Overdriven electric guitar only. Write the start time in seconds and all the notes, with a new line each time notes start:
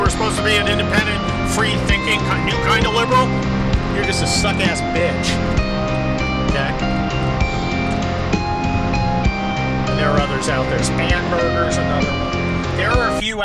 0.06 F3 G#3 C4 F4
0.36 F3 G#3 C4 F4
0.67 F3 G#3 C4 F4
0.97 F3 G#3 C4 F4
1.27 F3 G#3 C4 F4
1.57 F3 G#3 C4 F4
1.89 C3 D#3 G3 C4 G4
2.20 C3 D#3 G3 C4 G4
2.50 C3 D#3 G3 C4 G4
2.80 C3 D#3 G3 C4 G4
3.11 C3 D#3 G3 C4 G4
3.42 C3 D#3 G3 C4 G4
3.73 F3 G#3 C4 F4
4.03 F3 G#3 C4 F4
4.35 F3 G#3 C4 F4
4.65 F3 G#3 C4 F4
4.96 F3 G#3 C4 F4
5.27 F3 G#3 C4 F4
5.57 C3 D#3 G3 C4 G4
5.87 C3 D#3 G3 C4 G4
6.18 C3 D#3 G3 C4 G4
6.49 C3 D#3 G3 C4 G4
6.80 C3 D#3 G3 C4 G4
7.10 C3 D#3 G3 C4 G4
7.40 F3 G#3 C4 F4
7.71 F3 G#3 C4 F4
8.02 F3 G#3 C4 F4
8.33 F3 G#3 C4 F4
8.63 F3 G#3 C4 F4
8.95 F3 G#3 C4 F4
9.25 C3 D#3 G3 C4 G4
9.56 C3 D#3 G3 C4 G4
9.86 C3 D#3 G3 C4 G4
10.18 C3 D#3 G3 C4 G4
10.49 C3 D#3 G3 C4 G4
10.79 C3 D#3 G3 C4 G4
11.11 F3 G#3 C4 F4
11.40 F3 G#3 C4 F4
11.71 F3 G#3 C4 F4
12.02 F3 G#3 C4 F4
12.31 F3 G#3 C4 F4
12.63 F3 G#3 C4 F4
12.93 C3 D#3 G3 C4 G4